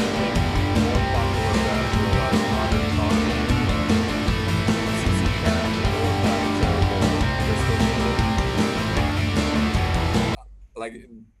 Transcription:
Already playing: G1 G2 D3 G3
0.15 G1 G2 D3 G3, open hi-hat
0.34 E2 G2 D3 G3, kick, open hi-hat
0.54 G1 G2 D3 G3, kick, open hi-hat
0.75 D2 G2 D3 G3, snare, open hi-hat
0.94 C2 C3 G3 C4, kick, open hi-hat
1.14 C2 C3 G3 C4, open hi-hat
1.33 C2 C3 G3 C4, open hi-hat
1.52 C2 C3 G3 C4, snare, open hi-hat
1.71 C2 C3 G3 C4, open hi-hat
1.91 A2 C3 G3 C4, kick, open hi-hat
2.12 C2 C3 G3 C4, kick, open hi-hat
2.31 G2 C3 G3 C4, snare, open hi-hat
2.51 C#2 C3 G3 C4, open hi-hat
2.70 D2 D3 A3 D4, kick, open hi-hat
2.91 D2 D3 A3 D4, open hi-hat
3.10 D2 D3 A3 D4, snare, open hi-hat
3.30 D2 D3 A3 D4, open hi-hat
3.48 B2 D3 A3 D4, kick, open hi-hat
3.68 D2 D3 A3 D4, kick, open hi-hat
3.88 A2 D3 A3 D4, snare, open hi-hat
4.08 G#1 D3 A3 D4, open hi-hat
4.26 A1 A2 E3 A3, kick, open hi-hat
4.47 A1 A2 E3 A3, open hi-hat
4.66 A1 A2 E3 A3, snare, open hi-hat
4.85 A1 A2 E3 A3, open hi-hat
5.04 F#2 A2 E3 A3, kick, open hi-hat
5.24 A1 A2 E3 A3, kick, open hi-hat
5.45 E2 A2 E3 A3, snare, open hi-hat
5.64 F#1 A2 E3 A3, open hi-hat
5.83 G1 G2 D3 G3, kick, open hi-hat
6.03 G1 G2 D3 G3, open hi-hat
6.22 G1 G2 D3 G3, snare, open hi-hat
6.42 G1 G2 D3 G3, open hi-hat
6.62 E2 G2 D3 G3, kick, open hi-hat
6.81 G1 G2 D3 G3, kick, open hi-hat
7.01 B1 G2 D3 G3, snare, open hi-hat
7.21 C2 C3 G3 C4, kick, open hi-hat
7.39 C2 C3 G3 C4, open hi-hat
7.59 C2 C3 G3 C4, open hi-hat
7.78 C2 C3 G3 C4, snare, open hi-hat
7.98 C2 C3 G3 C4, open hi-hat
8.17 A2 C3 G3 C4, kick, open hi-hat
8.37 C2 C3 G3 C4, kick, open hi-hat
8.55 G2 C3 G3 C4, snare, open hi-hat
8.75 A1 C3 G3 C4, open hi-hat
8.96 D2 D3 A3 D4, kick, open hi-hat
9.14 D2 D3 A3, open hi-hat
9.18 D4
9.34 D2 D3 A3 D4, snare, open hi-hat
9.54 D2 D3 A3 D4, open hi-hat
9.74 E1 E2 B2 E3, kick, open hi-hat
9.94 E1 E2 B2 E3, kick, open hi-hat
10.13 B1 E2 B2 E3, snare, open hi-hat

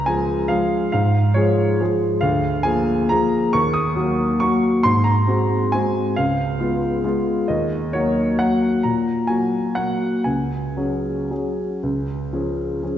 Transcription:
Already playing: C#2 A#5
0.06 F3 G#3 G#4 G#5
0.48 F3 G#3 G#4 F5
0.92 G#2 F5
1.34 F3 G#3 G#4 C#5
1.80 F3 G#3 G#4
2.21 D2 F5
2.63 F3 A#3 G#4 G#5
3.09 F3 A#3 G#4 A#5
3.53 D#2 C#6
3.74 D#6
3.96 F#3 A#3 F#4
4.40 F#3 A#3 F#4 C#6
4.83 G#2 C6
5.04 A#5
5.28 G#3 C4 F#4
5.72 G#3 C4 F#4 G#5
6.16 C#2 F5
6.60 G#3 B3 F4
7.04 G#3 B3 F4
7.48 D#2 D#5
7.93 F#3 A#3 F#4 C#5
8.39 F#3 A#3 F#4 F#5
8.83 A#2 A#5
9.27 F#3 A#3 F#4 G#5
9.75 F#3 A#3 F#4 F#5
10.24 C#2 G#5
10.77 F#3 C#4 G#4
11.31 F#3 C#4 G#4
11.83 C#2
12.33 F3 C#4 G#4
12.83 F3 C#4 G#4

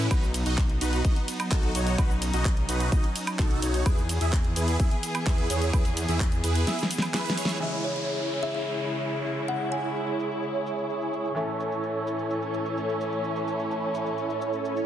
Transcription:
0.11 B1 F#3 B3 D#4 F#4 B4, kick, closed hi-hat, high woodblock, shaker
0.23 shaker
0.34 open hi-hat, ride, shaker
0.46 B1 D#4 F#4 D#5, closed hi-hat, shaker
0.58 kick, clap, closed hi-hat, shaker
0.69 closed hi-hat
0.81 B1 D#4 F#4 B4, open hi-hat, ride, shaker
0.93 closed hi-hat, shaker
1.05 B1 D#4 F#4 D#5, kick, closed hi-hat, shaker
1.16 closed hi-hat
1.28 open hi-hat, ride, shaker
1.40 closed hi-hat, high woodblock, shaker
1.51 B1 D#4 F#4 A4, kick, clap, closed hi-hat, shaker
1.63 closed hi-hat
1.75 B1 D#4 F#4 C#5, open hi-hat, ride, shaker
1.87 closed hi-hat, shaker
1.98 B1 C#4 D#4 F#4 B4, kick, closed hi-hat, high woodblock, shaker
2.11 shaker
2.22 open hi-hat, ride, shaker
2.33 B1 D#4 F#4 D#5, closed hi-hat, shaker
2.45 kick, clap, closed hi-hat, shaker
2.57 closed hi-hat
2.69 B1 D#4 F#4 B4, open hi-hat, ride, shaker
2.80 closed hi-hat, shaker
2.92 B1 D#4 F#4 D#5, kick, closed hi-hat, shaker
3.04 closed hi-hat
3.16 open hi-hat, ride, shaker
3.27 closed hi-hat, high woodblock, shaker
3.39 B1 D#4 F#4 A4, kick, clap, closed hi-hat, shaker
3.51 closed hi-hat
3.62 B1 D#4 F#4 C#5, open hi-hat, ride, shaker
3.74 closed hi-hat, shaker
3.86 E2 E3 B3 E4 G#4 B4, kick, closed hi-hat, high woodblock, shaker
3.98 shaker
4.09 open hi-hat, ride, shaker
4.21 E2 E4 G#4 E5, closed hi-hat, shaker
4.33 kick, clap, closed hi-hat, shaker
4.44 closed hi-hat
4.56 E2 E4 G#4 B4, open hi-hat, ride, shaker
4.68 closed hi-hat, shaker
4.80 E2 E4 G#4 E5, kick, closed hi-hat, shaker
4.91 closed hi-hat
5.03 open hi-hat, ride, shaker
5.15 closed hi-hat, high woodblock, shaker
5.26 E2 E4 G#4 B4, kick, clap, closed hi-hat, shaker
5.38 closed hi-hat
5.50 E2 E4 G#4 C#5, open hi-hat, ride, shaker
5.62 closed hi-hat, shaker
5.73 E2 E4 G#4 B4, kick, closed hi-hat, high woodblock, shaker
5.85 open hi-hat, shaker
5.97 open hi-hat, ride, shaker
6.09 E2 E4 G#4 E5, closed hi-hat, shaker
6.20 kick, clap, closed hi-hat, shaker
6.32 closed hi-hat, shaker
6.44 E2 E4 G#4 B4, open hi-hat, ride, shaker
6.55 closed hi-hat, shaker
6.67 E4 G#4 E5, snare, closed hi-hat, shaker
6.79 snare, closed hi-hat, shaker
6.91 open hi-hat, ride, shaker
6.98 snare, closed hi-hat, high woodblock
7.03 shaker
7.14 E4 G#4 B4, snare, clap, closed hi-hat, shaker
7.26 snare, closed hi-hat, shaker
7.37 E4 G#4 C#5, open hi-hat, ride, shaker
7.45 snare, closed hi-hat
7.50 shaker
7.60 C#3 E3 G#3 C#4 E4 G#4 C#5, downlifter, shaker
7.84 C#5
7.96 C#5
8.43 E5
8.55 E5
8.79 shaker
9.02 shaker
9.14 shaker
9.26 shaker
9.37 shaker
9.48 F#5
9.72 G#5, shaker
9.84 shaker
9.96 shaker
10.19 shaker
10.31 shaker
10.43 shaker
10.55 shaker
10.66 shaker
10.78 shaker
10.90 shaker
11.02 shaker
11.13 shaker
11.25 shaker
11.35 A2 E3 A3 C#4 E4 A4 C#5, shaker
11.60 shaker
11.72 shaker
11.83 shaker
12.07 shaker
12.19 shaker
12.30 shaker
12.42 shaker
12.54 shaker
12.66 shaker
12.77 shaker
12.89 shaker
13.01 shaker
13.12 shaker
13.24 shaker
13.36 shaker
13.48 shaker
13.59 shaker
13.71 shaker
13.94 shaker
14.06 shaker
14.17 swell, shaker
14.30 shaker
14.41 shaker
14.53 shaker
14.65 shaker
14.77 shaker

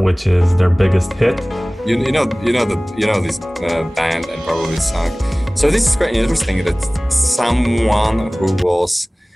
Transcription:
0.41 F#2 A3 C#4 E4 G#4 A4
0.83 F#2 A3 C#4 E4 G#4 C#5
1.11 cross-stick
1.23 F#2 A3 C#4 E4 G#4 C#5
1.38 B4, cross-stick
1.50 F#2 A3 C#4 E4 G#4 A4
1.79 B4
1.92 F#2 A3 C#4 E4 G#4
2.06 C#5, cross-stick
2.31 F#2 A3 C#4 E4 G#4, cross-stick
2.47 cross-stick
2.59 B3 C#4 F4 G#4, shaker
2.87 shaker
3.01 B3 C#4 F4 G#4 C#5, shaker
3.14 shaker
3.29 cross-stick
3.41 B3 C#4 F4 G#4 C#5, shaker
3.56 B4, cross-stick, shaker
3.68 B3 C#4 F4 G#4, reverse cymbal, shaker
3.96 B4, shaker
4.11 B3 C#4 F4 G#4, shaker
4.23 C#5, cross-stick, shaker
4.49 B3 C#4 F4 G#4, cross-stick, shaker
4.65 cross-stick, shaker
4.77 F#1 E3 A3 C#4 E4 F#4 G#4 C#5 E5, kick, crash, low conga, shaker
5.05 B4, open hi-hat, low bongo, shaker
5.19 A1 A3 C#4 E4 G#4 C#5, shaker
5.32 kick, high bongo, low bongo, shaker
5.47 cross-stick, mid tom, low bongo
5.59 F#1 A3 C#4 E4 G#4 A4 B4, shaker
5.74 B4, cross-stick, shaker
5.86 A3 C#4 E4 G#4, kick, low conga, shaker
6.14 F#1 C#5, high bongo, low bongo, shaker
6.29 A3 C#4 E4 G#4, shaker
6.41 B4, kick, cross-stick, clap, high bongo, shaker
6.67 G#1 A3 C#4 E4 G#4 A4, cross-stick, mid tom, low conga, shaker
6.83 cross-stick, shaker
6.95 C#2 C#3 B3 C#4 F4 G#4 C#5, kick, low conga, shaker
7.11 C#5
7.23 B4, open hi-hat, low bongo, shaker
7.37 B3 C#4 F4 G#4 B4, shaker
7.50 kick, high bongo, low bongo, shaker
7.65 G#4, cross-stick, mid tom, low bongo
7.77 B1 B3 C#4 F4 G#4 B4 C#5, shaker
7.92 cross-stick, shaker
8.04 B3 C#4 F4 G#4 C#5, kick, low conga, shaker
8.21 C#5
8.32 B4 C#5, high bongo, low bongo, shaker
8.47 B3 C#4 F4 G#4, shaker
8.59 C#2, kick, shaker

